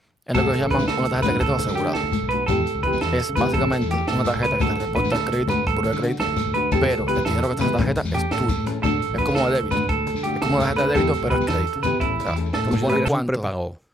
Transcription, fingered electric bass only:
0.35 0.50 D2 medium
0.61 0.83 A1 medium
0.89 1.10 D2 loud
1.15 1.37 D2 medium
1.41 1.63 D2 medium
1.68 1.89 D3 medium
1.95 2.16 D2 medium
2.22 2.43 B1 medium
2.48 2.63 E2 medium
2.75 2.96 C#2 medium
3.03 3.16 E2 loud
3.29 3.43 C#3 medium
3.54 3.69 A1 medium
3.82 4.03 E2 medium
4.08 4.22 A2 medium
4.35 4.56 C#2 medium
4.61 4.75 D2 medium
4.87 5.09 A1 medium
5.14 5.35 D2 loud
5.40 5.62 D2 medium
5.67 5.88 D2 medium
5.93 6.14 D3 medium
6.20 6.41 D2 medium
6.46 6.68 D2 medium
6.72 6.86 E2 medium
6.99 7.20 C#2 medium
7.26 7.40 E2 loud
7.52 7.66 C#3 medium
7.79 7.93 A1 medium
8.04 8.26 E2 medium
8.31 8.45 A2 medium
8.57 8.79 A2 medium
8.84 8.98 D2 medium
9.09 9.31 A1 medium
9.36 9.58 D2 medium
9.63 9.84 D2 medium
9.90 10.11 D2 medium
10.15 10.37 D3 medium
10.42 10.64 D2 medium
10.69 10.91 D2 medium
10.96 11.10 E2 medium
11.22 11.44 C#2 medium
11.49 11.63 E2 medium
11.76 11.90 C#3 medium
12.01 12.16 A1 medium
12.28 12.50 E2 medium
12.55 12.70 A2 medium
12.81 13.03 A2 medium

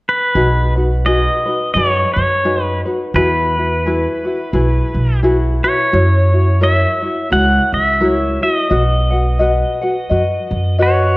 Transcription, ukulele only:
0.35 0.76 D#4 medium
0.35 0.76 F#4 medium
0.35 0.76 G#4 medium
0.35 0.74 B4 medium
0.75 1.04 D#4 soft
0.75 1.06 F#4 medium
0.75 1.05 B4 soft
1.05 1.46 D#4 medium
1.05 1.46 F#4 medium
1.05 1.46 G#4 medium
1.05 1.44 B4 medium
1.46 1.75 D#4 soft
1.46 1.75 F#4 soft
1.46 1.75 B4 soft
1.76 2.44 D#4 medium
1.76 2.45 F#4 medium
1.76 2.44 G#4 medium
1.76 2.45 B4 medium
2.45 2.85 D#4 medium
2.45 2.85 F#4 medium
2.45 2.85 G#4 medium
2.45 2.84 B4 medium
2.85 3.15 D#4 soft
2.85 3.15 F#4 soft
2.85 3.14 B4 medium
3.14 3.55 E4 medium
3.14 3.55 F#4 medium
3.14 3.55 G#4 medium
3.14 3.55 B4 medium
3.56 3.85 E4 soft
3.56 3.85 F#4 soft
3.56 3.84 B4 soft
3.86 4.25 E4 medium
3.86 4.23 F#4 medium
3.86 4.24 G#4 medium
3.86 4.23 B4 medium
4.24 4.52 E4 soft
4.24 4.53 F#4 soft
4.24 4.53 B4 medium
4.53 5.23 E4 medium
4.53 5.24 F#4 medium
4.53 5.22 G#4 medium
4.53 5.23 B4 medium
5.23 5.64 E4 medium
5.23 5.63 F#4 medium
5.23 5.63 G#4 medium
5.23 5.63 B4 loud
5.64 5.92 E4 soft
5.64 5.91 F#4 soft
5.64 5.91 B4 soft
5.92 6.32 E4 medium
5.92 6.33 F#4 medium
5.92 6.32 A#4 medium
5.92 6.31 C#5 medium
6.32 6.60 E4 soft
6.32 6.60 F#4 soft
6.32 6.60 C#5 soft
6.61 7.01 E4 medium
6.61 7.02 F#4 medium
6.61 7.02 A#4 medium
6.61 7.01 C#5 medium
7.02 7.30 E4 soft
7.02 7.30 F#4 soft
7.02 7.30 C#5 medium
7.30 8.00 E4 medium
7.30 8.01 F#4 medium
7.30 7.99 A#4 medium
7.30 8.00 C#5 medium
8.00 8.41 E4 medium
8.00 8.42 F#4 medium
8.00 8.41 A#4 medium
8.00 8.40 C#5 medium
8.41 8.71 E4 soft
8.41 8.69 F#4 soft
8.41 8.69 C#5 soft
8.70 9.11 F#4 medium
8.70 9.10 B4 medium
8.70 9.11 D#5 medium
8.70 9.09 F#5 medium
9.10 9.38 F#4 soft
9.10 9.39 B4 soft
9.10 9.39 F#5 medium
9.39 9.80 F#4 medium
9.39 9.81 B4 medium
9.39 9.80 D#5 medium
9.39 9.80 F#5 medium
9.81 10.10 F#4 soft
9.81 10.10 B4 medium
9.81 10.10 F#5 medium
10.09 10.79 F#4 medium
10.09 10.79 B4 medium
10.09 10.78 D#5 medium
10.09 10.80 F#5 medium
10.78 11.16 F#4 medium
10.78 11.16 B4 medium
10.78 11.16 D#5 medium
10.78 11.16 F#5 medium

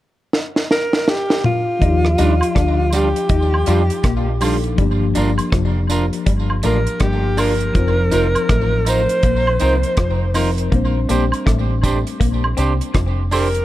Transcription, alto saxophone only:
0.71 1.10 A#4 medium
1.09 1.45 G4 loud
1.46 2.96 F4 medium
2.94 4.42 G4 medium
6.66 7.03 A#4 medium
7.02 7.41 G4 medium
7.39 8.90 A#4 medium
8.89 10.36 C5 loud
13.33 13.64 A#4 medium

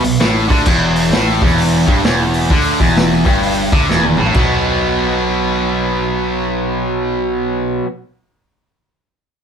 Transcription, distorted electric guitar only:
0.04 0.18 B2 medium
0.20 0.48 A2 loud
0.48 0.66 D3 loud
0.66 1.12 E2 loud
1.13 1.42 A2 loud
1.43 1.87 E2 loud
1.88 2.04 G2 loud
2.05 2.50 E2 medium
2.51 2.79 D3 loud
2.80 3.25 E2 loud
3.26 3.71 G2 loud
3.72 3.88 D3 loud
3.89 4.17 E2 loud
4.18 4.34 A2 loud
4.35 7.85 B2 loud
4.35 7.87 F#3 loud
4.35 7.89 B3 loud

